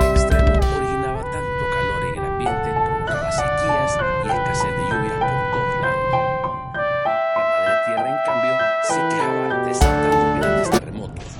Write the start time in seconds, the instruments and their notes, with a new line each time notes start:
Already playing: upright piano C2 C3 G3 C4 E4 C5 G5 G6, fingered electric bass C3, twelve-string acoustic guitar C3 E3 G3 E4 G4, french horn G3, trumpet E5
0.00 upright piano C6, kick, closed hi-hat, tambourine
0.16 kick
0.30 fingered electric bass D2, french horn G3, twelve-string acoustic guitar G3 E4 G4, trumpet E5, upright piano G6, kick, closed hi-hat
0.39 kick
0.47 kick
0.55 kick
0.61 trumpet G4, kick, crash
1.15 trumpet A4
1.23 trumpet B4
2.17 trumpet G4
2.46 trumpet A4, upright piano F#5
2.76 upright piano A5
3.07 trumpet E5, upright piano F#6
3.14 trumpet D5
3.22 trumpet E5
3.38 trumpet D5, upright piano F#5
3.69 upright piano A5
3.99 trumpet C5, upright piano F#6
4.25 trumpet A4
4.29 trumpet B4, upright piano G5
4.60 upright piano B5
4.91 trumpet A4, upright piano G6
5.21 trumpet B4, upright piano G5
5.53 upright piano B5
5.83 trumpet C5, upright piano G6
6.13 upright piano G5
6.44 upright piano C6
6.74 trumpet D5, upright piano G6
7.05 trumpet E5, upright piano G5
7.36 upright piano C6
7.66 upright piano G6
7.97 trumpet E5, upright piano G5
8.28 upright piano B5
8.59 upright piano G6
8.89 french horn E3, trumpet B4, upright piano G5
9.20 french horn C3, trumpet A4, upright piano B5
9.50 french horn B2, trumpet G4, upright piano G6
9.80 fingered electric bass D2, upright piano D2 D3 F#3 A3 D4 A4 D5 F#5, twelve-string acoustic guitar D3 F#3 A3 D4 F#4, french horn D3, trumpet A4, kick, clap, ride, tambourine
10.11 upright piano A5, ride
10.27 clap
10.41 twelve-string acoustic guitar F#3 A3 D4 F#4, french horn G3, trumpet E5, upright piano F#6, ride
10.58 tambourine
10.66 french horn E3, trumpet C5
10.71 fingered electric bass D2, twelve-string acoustic guitar D3 F#3 A3 D4 F#4, upright piano F#3 A3 D4 A4 D5 F#5, french horn F#3, trumpet D5, snare, clap, ride, tambourine